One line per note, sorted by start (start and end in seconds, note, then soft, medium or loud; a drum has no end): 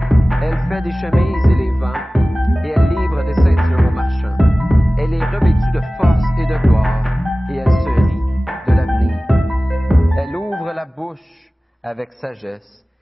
0.00 0.29 E5 medium
0.00 0.28 B5 loud
0.00 0.28 B6 medium
0.00 clap medium
0.11 0.64 E1 loud
0.11 kick loud
0.11 closed hi-hat medium
0.16 closed hi-hat medium
0.22 closed hi-hat medium
0.27 closed hi-hat soft
0.31 0.70 A5 medium
0.31 0.70 A6 medium
0.31 clap loud
0.31 closed hi-hat medium
0.52 clap medium
0.52 closed hi-hat medium
0.59 closed hi-hat medium
0.63 1.10 B1 loud
0.63 closed hi-hat medium
0.72 1.11 G5 medium
0.72 1.11 G6 medium
0.72 closed hi-hat medium
0.93 closed hi-hat medium
1.13 1.43 C2 loud
1.13 1.33 C5 medium
1.13 2.11 E5 loud
1.13 1.32 C6 medium
1.13 kick loud
1.13 closed hi-hat medium
1.34 1.91 B5 medium
1.34 1.91 B6 medium
1.44 1.83 C2 loud
1.44 kick loud
1.54 closed hi-hat medium
1.74 open hi-hat medium
1.95 2.33 A5 medium
1.95 2.33 A6 medium
1.95 clap loud
1.95 closed hi-hat medium
2.15 2.48 C2 loud
2.15 2.53 G5 medium
2.15 kick loud
2.15 closed hi-hat medium
2.35 2.74 G5 medium
2.35 2.74 G6 medium
2.35 closed hi-hat medium
2.46 2.55 E2 loud
2.56 2.75 D#5 medium
2.56 closed hi-hat medium
2.76 3.35 C2 loud
2.76 2.95 E5 medium
2.76 3.15 E5 loud
2.76 2.96 E6 medium
2.76 kick loud
2.76 closed hi-hat medium
2.97 3.54 B5 loud
2.97 3.55 B6 medium
3.17 4.36 C5 loud
3.17 closed hi-hat medium
3.37 3.77 E2 loud
3.37 kick loud
3.37 closed hi-hat medium
3.48 closed hi-hat medium
3.58 3.96 A5 medium
3.58 3.97 A6 medium
3.58 clap loud
3.58 closed hi-hat medium
3.78 4.37 C2 loud
3.78 kick loud
3.78 clap medium
3.78 closed hi-hat medium
3.89 closed hi-hat medium
3.99 4.37 G5 medium
3.99 4.37 G6 medium
3.99 closed hi-hat soft
4.04 closed hi-hat medium
4.10 closed hi-hat soft
4.14 closed hi-hat soft
4.19 closed hi-hat medium
4.40 4.61 E1 loud
4.40 4.59 E5 medium
4.40 5.38 E5 loud
4.40 4.59 E6 medium
4.40 kick loud
4.40 closed hi-hat medium
4.60 4.70 B1 loud
4.60 5.18 B5 medium
4.60 5.18 B6 medium
4.71 5.39 E1 loud
4.71 kick loud
4.80 closed hi-hat medium
5.01 open hi-hat medium
5.21 5.60 A5 medium
5.21 5.60 A6 medium
5.21 clap loud
5.21 closed hi-hat medium
5.42 5.81 E1 loud
5.42 5.80 G5 medium
5.42 kick loud
5.42 closed hi-hat medium
5.62 6.00 G5 medium
5.62 6.01 G6 medium
5.62 closed hi-hat medium
5.82 6.02 E5 medium
5.82 closed hi-hat medium
6.03 6.62 E1 loud
6.03 6.22 E5 loud
6.03 6.41 F#5 loud
6.03 6.23 E6 medium
6.03 kick loud
6.03 closed hi-hat medium
6.23 6.81 B5 medium
6.23 6.81 B6 medium
6.44 6.82 E5 medium
6.44 closed hi-hat medium
6.54 clap medium
6.64 7.17 E1 loud
6.64 kick loud
6.64 closed hi-hat medium
6.69 closed hi-hat medium
6.75 closed hi-hat medium
6.80 closed hi-hat soft
6.84 7.23 A5 medium
6.84 7.23 A6 medium
6.84 clap loud
6.84 closed hi-hat medium
7.05 clap loud
7.05 closed hi-hat soft
7.12 closed hi-hat medium
7.16 7.64 B1 loud
7.16 closed hi-hat medium
7.25 7.64 G5 medium
7.25 7.64 G6 medium
7.25 closed hi-hat medium
7.46 closed hi-hat medium
7.66 7.96 C2 loud
7.66 7.86 C5 medium
7.66 8.64 E5 loud
7.66 7.85 C6 medium
7.66 kick loud
7.66 closed hi-hat medium
7.87 8.44 B5 medium
7.87 8.45 B6 medium
7.97 8.37 C2 loud
7.97 kick loud
8.07 closed hi-hat medium
8.27 open hi-hat medium
8.48 8.86 A5 medium
8.48 8.87 A6 medium
8.48 clap loud
8.48 closed hi-hat medium
8.68 9.01 C2 loud
8.68 9.06 G5 medium
8.68 kick loud
8.68 closed hi-hat medium
8.88 9.27 G5 medium
8.88 9.27 G6 medium
8.88 closed hi-hat medium
8.99 9.08 E2 loud
9.09 9.28 D#5 medium
9.09 closed hi-hat medium
9.29 9.88 C2 loud
9.29 9.68 E5 loud
9.29 9.49 E5 medium
9.29 9.49 E6 medium
9.29 kick loud
9.29 closed hi-hat medium
9.50 10.07 B5 medium
9.50 10.08 B6 medium
9.70 10.87 C5 loud
9.70 closed hi-hat medium
9.91 10.10 E2 loud
9.91 kick loud
9.91 closed hi-hat medium
10.01 closed hi-hat medium
10.11 10.49 A5 medium
10.11 10.50 A6 medium
10.52 10.87 G5 medium
10.52 10.87 G6 medium